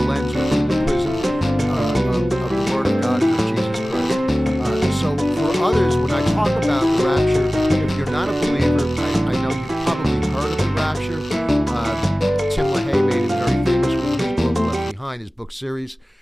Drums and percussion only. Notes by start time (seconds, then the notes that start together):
0.16 high bongo, high conga, long guiro, maracas
0.34 high conga, claves
0.52 high bongo, low bongo, high conga, short guiro, maracas
0.70 high conga, short guiro, maracas
0.87 high bongo, long guiro, claves, maracas
1.05 high bongo, high conga
1.23 high bongo, high conga, short guiro, maracas
1.41 high bongo, high conga, short guiro, maracas
1.59 high bongo, high conga, low conga, long guiro, claves, maracas
1.77 high bongo, high conga, low conga
1.95 high bongo, low bongo, high conga, short guiro, claves, maracas
2.13 high conga, short guiro, maracas
2.31 high bongo, high conga, long guiro, maracas
2.49 high conga
2.67 high bongo, high conga, short guiro, claves, maracas
2.85 short guiro, maracas
3.02 high bongo, high conga, long guiro, maracas
3.21 high conga, claves, maracas
3.39 high bongo, low bongo, high conga, short guiro, maracas
3.56 high conga, short guiro, maracas
3.74 high bongo, high conga, long guiro, claves, maracas
3.93 high bongo, high conga
4.10 high bongo, high conga, short guiro, maracas
4.28 high bongo, high conga, short guiro, maracas
4.46 high bongo, high conga, low conga, long guiro, claves, maracas
4.64 high bongo, high conga, low conga, maracas
4.82 high bongo, low bongo, high conga, short guiro, claves, maracas
5.01 high conga, short guiro, maracas
5.18 high bongo, long guiro, maracas
5.37 high conga, maracas
5.54 high bongo, high conga, short guiro, claves, maracas
5.73 short guiro, maracas
5.90 high bongo, high conga, long guiro, maracas
6.09 high conga, claves, maracas
6.26 high bongo, low bongo, high conga, short guiro, maracas
6.45 high conga, short guiro, maracas
6.62 high bongo, long guiro, claves, maracas
6.81 high bongo, high conga, maracas
6.98 high bongo, high conga, short guiro, maracas
7.17 high conga, short guiro, maracas
7.34 high bongo, high conga, low conga, long guiro, claves, maracas
7.53 high bongo, high conga, low conga, maracas
7.70 high bongo, low bongo, high conga, short guiro, claves, maracas
7.88 high conga, short guiro, maracas
8.06 high bongo, high conga, long guiro, maracas
8.25 high conga
8.42 high bongo, high conga, short guiro, claves, maracas
8.61 short guiro, maracas
8.79 high bongo, high conga, long guiro, maracas
8.97 high conga, claves, maracas
9.14 high bongo, low bongo, high conga, short guiro, maracas
9.32 high conga, short guiro, maracas
9.50 high bongo, long guiro, claves, maracas
9.69 high bongo, high conga, maracas
9.87 high bongo, high conga, short guiro, maracas
10.05 high bongo, high conga, short guiro, maracas
10.22 high bongo, high conga, long guiro, claves, maracas
10.41 high bongo, maracas
10.59 high bongo, low bongo, short guiro, claves, maracas
10.77 low conga, short guiro, maracas
10.95 high bongo, high conga, long guiro, maracas
11.13 high conga
11.31 high bongo, high conga, short guiro, claves, maracas
11.49 short guiro, maracas
11.67 high bongo, high conga, long guiro, maracas
11.85 high conga, claves, maracas
12.03 high bongo, low bongo, high conga, short guiro, maracas
12.21 high conga, short guiro, maracas
12.39 high bongo, high conga, long guiro, claves, maracas
12.57 high bongo, high conga
12.75 high bongo, high conga, short guiro, maracas
12.93 high bongo, high conga, short guiro, maracas
13.11 high bongo, high conga, low conga, long guiro, claves, maracas
13.29 high bongo, high conga, low conga, maracas
13.47 high bongo, low bongo, high conga, short guiro, claves, maracas
13.65 high conga, short guiro, maracas
13.83 high bongo, long guiro, maracas
14.01 high conga
14.19 high bongo, high conga, short guiro, claves, maracas
14.37 short guiro, maracas
14.56 high bongo, high conga, long guiro, maracas
14.73 high conga, claves, maracas